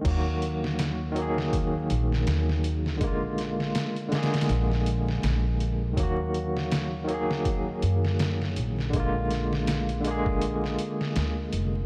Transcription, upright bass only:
X:1
M:4/4
L:1/8
Q:"Swing 16ths" 1/4=81
K:Ebm
V:1 name="Upright bass" clef=bass
E,,4- E,, B,,, E,,2 | B,,,2 z2 B,,,2 B,,,2 | E,,4- E,, G,,2 B,,,- | B,,,4- B,,, z =D,, F,,, |]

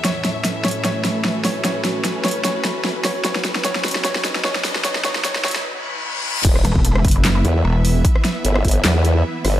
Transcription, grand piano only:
X:1
M:4/4
L:1/8
Q:"Swing 16ths" 1/4=150
K:Bm
V:1 name="Grand piano"
c3 c c3 c | c3 c c3 c | c2 c2 c2 c2 | c c c c z4 |
[K:Em] z8 | z8 |]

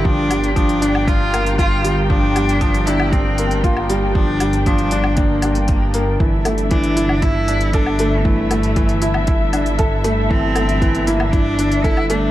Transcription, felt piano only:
X:1
M:4/4
L:1/8
Q:1/4=117
K:Gdor
V:1 name="Felt piano"
F, G, F, D D B, F G, | F, G, F, D D B, F G, | F, G, F, D D D z B, | E, A, E, E E D A A, |
E, A, E, E E D A A, | E, A, E, E E D A A, |]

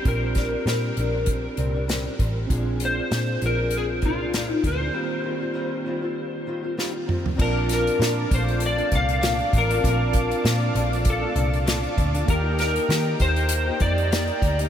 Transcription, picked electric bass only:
X:1
M:4/4
L:1/8
Q:"Swing 16ths" 1/4=98
K:Bb
V:1 name="Picked electric bass" clef=bass
B,,,2 B,, B,,,2 C,,2 A,,, | B,,,2 B,, B,,,2 C,,2 D,, | z8 | B,,,2 B,, B,,,2 C,,2 A,,, |
B,,,2 B,, B,,,2 C,,2 D,, | E,,2 E, E,,2 F,,2 D,, |]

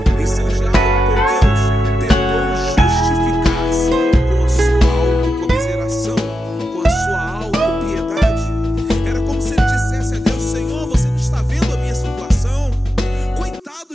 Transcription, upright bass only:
X:1
M:4/4
L:1/8
Q:"Swing" 1/4=88
K:A
V:1 name="Upright bass" clef=bass
F,,,4 G,,,2 F,,,2 | E,,,4 B,,,4 | A,,,4 E,,,4 | A,,,2 F,,,2 G,,,2 A,,,2 |
B,,,4 F,,,4 |]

